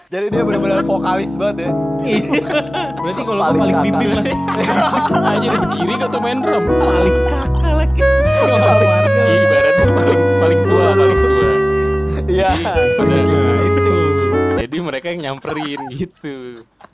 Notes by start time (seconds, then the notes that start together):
0.31 C#2 C#3 E3 B3
0.36 D#5
1.65 D#3 C#4 G#4 E5
2.46 E5
2.74 G#5
2.99 B5
3.27 C#6
3.48 F#2 C#3
3.53 A#3 G#4
3.59 E5
4.32 A#5
4.70 F#5
5.09 G#2 D#3 C4 F#4 E5
5.88 C6
6.15 G#5
6.41 G#4 F#5
6.66 C#2 B3 D#4 E4 F#4 B4
7.45 C2
8.01 C#5
8.21 G#2 D5
8.27 D#5
9.07 C#5
9.58 muted upright bass stroke
9.78 B3 C#4
9.82 G2 D4 B4
9.89 F4
10.65 G4
11.16 D2
11.42 D2
12.48 F2
12.74 E2 B4
12.98 F#2 A3 C#4 E4 G#4
14.32 C#4 D#4 F#4 A4
14.58 C#5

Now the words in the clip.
Jadi dia benar-benar vokalis banget ya. Berarti kalau gua Paling bimbing lah. Aja udah berdiri gak tuh main drum? paling kakak lagi. Paling- keluarga. Iya, ibaratnya paling paling tua paling tua. Iya. Jadi pada Nah, itu. jadi mereka yang nyamperin gitu.